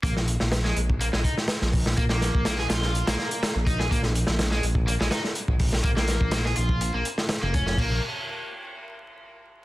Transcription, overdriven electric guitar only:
X:1
M:4/4
L:1/16
Q:1/4=124
K:Bbm
V:1 name="Overdriven electric guitar"
B, z4 A, z2 B, A, E z4 z | B, B,3 B, A F3 B,4 z E A | B, z4 A, z2 B, A, E z4 z | B, B,3 B, A F3 B, z3 B, D D |
B,2 z12 z2 |]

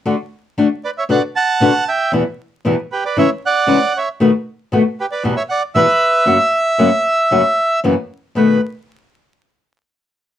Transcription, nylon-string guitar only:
X:1
M:4/4
L:1/8
Q:1/4=116
K:Bm
V:1 name="Nylon-string guitar" clef=bass
[D,A,DF] z [D,A,DF] z [B,,D,B,DF] z [B,,D,B,DF] z | [E,,B,,E,G,B,E] z [E,,B,,E,G,B,E] z [C,E,^G,CE] z [C,E,G,CE] z | [B,,^D,A,B,F] z [B,,D,A,B,F] z [E,,B,,E,G,B,E] z [E,,B,,E,G,B,E] z | [F,,C,F,^A,CF] z [F,,C,F,A,CF] z [F,,C,F,A,CF] z [F,,C,E,A,CF] z |
[B,,^D,A,B,F] z6 z |]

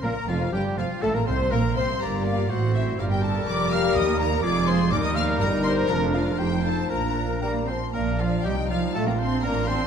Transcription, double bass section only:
X:1
M:2/4
L:1/16
Q:1/4=122
K:Bb
V:1 name="Double bass section" clef=bass
B,,,2 F,,,2 G,,,2 F,,,2 | A,,, z C,,2 B,,,2 C,,2 | G,,,4 A,,,4 | G,,,4 F,,,4 |
E,,4 F,,,4 | E,,4 G,,,4 | F,,,4 F,,,4 | B,,,6 z2 |
B,,,4 C,,4 | B,,,4 A,,,4 |]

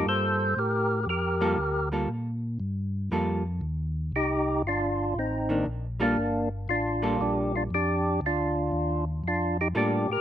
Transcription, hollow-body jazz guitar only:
X:1
M:4/4
L:1/8
Q:"Swing" 1/4=118
K:Gm
V:1 name="Hollow-body jazz guitar"
[G,B,FA]2 z3 [G,B,FA] z [G,B,FA] | z4 [G,B,FA] z3 | z4 z [E,B,D] z [G,B,FA] | z3 [G,B,FA]3 z2 |
z6 [G,B,FA] z |]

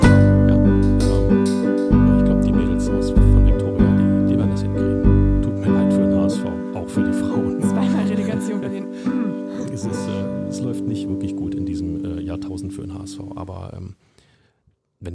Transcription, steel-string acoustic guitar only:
X:1
M:3/4
L:1/8
Q:"Swing" 1/4=93
K:G
V:1 name="Steel-string acoustic guitar"
[G,,D,G,B,DB]2 [G,B,DB] [G,B,DB] [G,B,DB] [G,B,DB] | [G,,D,G,B,DB]2 [G,B,DB] [G,B,DB] [G,B,DB] [G,B,DB] | [G,,D,G,B,DB]2 [G,B,DB] [G,B,DB] [G,B,DB]2 | [G,,D,G,B,DB]2 [G,B,DB]2 [G,B,DB] [G,B,DB] |
[G,,D,G,B,DB]2 [G,B,DB]2 [G,B,DB]2 | [G,,D,G,B,DB]6- | [G,,D,G,B,DB]6 |]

